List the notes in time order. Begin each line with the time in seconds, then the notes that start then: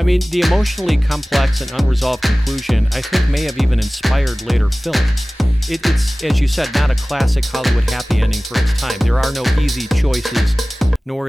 0.21 open hi-hat
0.33 closed hi-hat
0.44 kick, clap, closed hi-hat
0.66 open hi-hat
0.78 closed hi-hat
0.89 kick, closed hi-hat
1.11 open hi-hat
1.23 closed hi-hat
1.34 kick, clap, closed hi-hat
1.46 clap
1.56 open hi-hat
1.68 closed hi-hat
1.79 kick, closed hi-hat
2.01 open hi-hat
2.13 closed hi-hat
2.24 kick, clap, closed hi-hat
2.47 open hi-hat
2.58 closed hi-hat
2.69 kick, closed hi-hat
2.92 open hi-hat
3.03 clap, closed hi-hat
3.14 kick, clap, closed hi-hat
3.37 open hi-hat
3.49 closed hi-hat
3.59 kick, closed hi-hat
3.82 open hi-hat
3.94 closed hi-hat
4.05 kick, clap, closed hi-hat
4.27 open hi-hat
4.39 closed hi-hat
4.50 kick, closed hi-hat
4.72 open hi-hat
4.84 closed hi-hat
4.95 kick, clap, closed hi-hat
5.07 clap
5.17 open hi-hat
5.29 closed hi-hat
5.40 kick, closed hi-hat
5.62 open hi-hat
5.74 closed hi-hat
5.85 kick, clap, closed hi-hat
6.08 open hi-hat
6.19 closed hi-hat
6.30 kick, closed hi-hat
6.53 open hi-hat
6.64 clap, closed hi-hat
6.75 kick, clap, closed hi-hat
6.98 open hi-hat
7.09 closed hi-hat
7.20 kick, cross-stick, closed hi-hat, tambourine
7.43 open hi-hat, tambourine
7.55 cross-stick, closed hi-hat, tambourine
7.65 kick, clap, closed hi-hat, tambourine
7.88 cross-stick, open hi-hat, tambourine
8.00 closed hi-hat, tambourine
8.11 kick, closed hi-hat, tambourine
8.22 cross-stick
8.33 open hi-hat, tambourine
8.45 closed hi-hat, tambourine
8.56 kick, cross-stick, clap, closed hi-hat, tambourine
8.67 clap
8.78 open hi-hat, tambourine
8.90 cross-stick, closed hi-hat, tambourine
9.01 kick, closed hi-hat, tambourine
9.23 cross-stick, open hi-hat, tambourine
9.35 closed hi-hat, tambourine
9.46 kick, clap, closed hi-hat, tambourine
9.58 cross-stick
9.68 open hi-hat, tambourine
9.80 closed hi-hat, tambourine
9.91 kick, cross-stick, closed hi-hat, tambourine
10.14 open hi-hat, tambourine
10.25 cross-stick, clap, closed hi-hat, tambourine
10.36 kick, clap, closed hi-hat, tambourine
10.59 cross-stick, open hi-hat, tambourine
10.70 closed hi-hat, tambourine
10.81 kick, closed hi-hat, tambourine